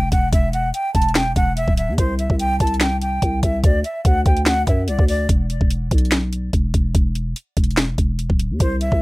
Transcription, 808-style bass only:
Already playing: E1
0.12 E1
0.33 E1
0.95 E1
1.36 E1
1.68 D1
1.88 E2
1.98 C2
2.30 C2
2.60 C2
3.22 C2
3.43 C2
3.64 D2
4.05 D2
4.26 D2
4.67 F#2
4.88 C2
4.99 D2
5.29 E1
5.61 E1
5.91 B1
6.53 E1
6.74 E1
6.95 E1
7.57 E1
7.98 E1
8.30 D1
8.50 E2
8.60 C2
8.92 C2

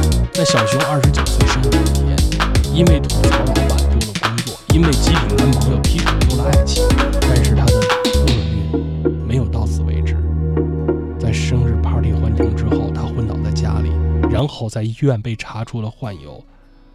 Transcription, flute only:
0.35 C#5
1.63 G#4
2.78 C#5
2.87 C#5
3.24 C#5
3.33 C#5
3.47 E5
3.56 E5
5.30 G#4
6.44 C#5
6.53 C#5
6.76 B4
6.99 C#5
7.13 C#5
7.67 B4

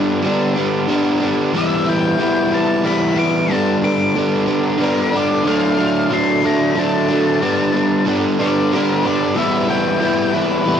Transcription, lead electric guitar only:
1.57 E5
1.89 G5
2.54 A5
2.86 B5
3.19 D6
3.52 A5
3.84 D6
4.84 A#4
5.17 D5
5.48 F5
6.13 C6
6.46 A#5
6.79 A5
8.41 D5
8.74 A#4
9.05 D5
9.37 E5
9.70 G5
10.34 B4

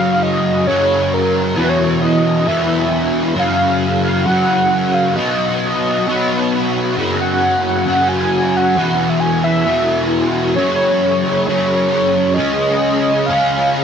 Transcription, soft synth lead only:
Already playing: F5
0.23 D#5
0.67 C#5
1.14 A#4
1.59 B4
1.69 C#5
2.02 D#5
2.48 E5
3.39 F5
4.05 F5
4.25 F#5
4.94 F5
5.16 D#5
5.62 D#5
7.20 F#5
7.68 F#5
8.09 G#5
8.57 F#5
9.09 E5
9.20 G#5
9.44 E5
10.55 C#5
10.76 C#5
11.44 C#5
12.34 D#5
13.26 F5

